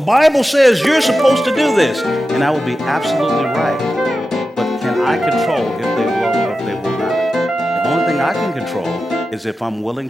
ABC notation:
X:1
M:4/4
L:1/16
Q:"Swing" 1/4=238
K:F
V:1 name="Clarinet"
z12 G2 A2 | e2 d4 c2 A4 z2 B2- | B2 z8 z2 G2 A2 | e2 d4 f2 d4 z2 c2- |
c2 z8 z2 B2 c2 | g2 f4 e2 z4 c2 d2 | g2 f3- f/2 d/2 e2 z4 G2 A2 | e4 c2 f8- f2- |
f12 z4 | f2 z12 z2 |]
V:2 name="Steel-string acoustic guitar"
z16 | [F,CEA]2 z2 [F,CEA]2 z2 [F,CEA]2 z2 [F,CEA]2 [CEA]2 | [C,G,B,_EG]2 z2 [C,G,B,EG]2 z2 [F,CEA]2 z2 [F,CEA]2 [CEA]2 | [B,,D,F,B,DG]2 z2 [B,,D,F,B,DG]2 z2 [B,,D,F,B,DG]2 z2 [B,,D,F,B,DG]2 [F,B,DG]2 |
[A,,E,G,CEA]2 z2 [A,,E,G,CEA]2 z2 [D,A,C^FA]2 z2 [D,A,CFA]2 [CFA]2 | [G,,D,F,B,DG]2 z2 [G,,D,F,B,DG]2 z2 [G,,D,F,B,DG]2 z2 [G,,D,F,B,DG]2 [F,B,DG]2 | [C,G,B,EG]2 z2 [C,G,B,EG]2 z2 [C,G,B,EG]2 z2 [C,G,B,EG]2 [B,EG]2 | [F,CEA]2 z2 [F,CEA]2 z2 [F,CEA]2 z2 [F,CEA]2 [CEA]2 |
[F,CEA]2 z2 [F,CEA]2 z2 [F,CEA]2 z2 [F,CEA]2 [CEA]2 | [F,CEA]2 z12 z2 |]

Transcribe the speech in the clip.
Bible says you're supposed to do this, and I will be absolutely right. But can I control if they will or if they will not? The only thing I can control is if I'm willing